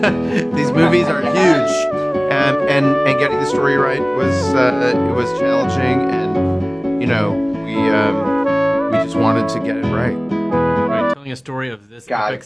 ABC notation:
X:1
M:6/8
L:1/16
Q:3/8=86
K:A
V:1 name="Trumpet"
z4 B2 d4 d2 | e4 d2 c2 d2 c2 | d4 A2 B4 B2 | c2 A2 G2 A2 B2 c2 |
F8 z4 | z6 A3 c B2 | c3 d e2 e4 z2 | z6 B3 e d z |]
V:2 name="Muted trumpet"
z12 | z12 | z12 | z12 |
z12 | z6 E3 A G2 | A3 B c2 c4 z2 | z6 G3 c B z |]
V:3 name="Nylon-string guitar"
[E,,B,,E,G,B,G]2 [E,G,B,G]2 [E,G,B,G]2 [E,,B,,E,G,B,G]2 [E,G,B,G]2 [E,G,B,G]2 | [D,A,DF]2 [A,DF]2 [D,A,DF]2 [D,A,DF]2 [D,A,DF]2 [A,DF]2 | [D,A,DF]2 [A,DF]2 [D,A,DF]2 [D,A,DF]2 [D,A,DF]2 [A,DF]2 | [F,,C,E,A,CF]2 [E,A,CF]2 [E,A,CF]2 [F,,C,E,A,CF]2 [E,A,CF]2 [E,A,CF]2 |
[F,,C,E,A,CF]2 [E,A,CF]2 [E,A,CF]2 [F,,C,E,A,CF]2 [E,A,CF]2 [E,A,CF]2 | [A,,E,A,CE]2 [A,CE]2 [E,A,CE]2 [A,,E,A,CE]2 [E,A,CE]2 [A,CE]2 | [A,,E,A,CE]2 [A,CE]2 [E,A,CE]2 [A,,E,A,CE]2 [E,A,CE]2 [A,CE]2 | [E,,B,,E,G,B,E]2 [E,G,B,E]2 [E,G,B,E]2 [E,,B,,E,G,B,E]2 [E,G,B,E]2 [E,G,B,E]2 |]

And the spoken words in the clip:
These movies are huge, and and and getting the story right was uh, it was challenging and you know, we um, we just wanted to get it right. Right, telling a story of this Got epic it.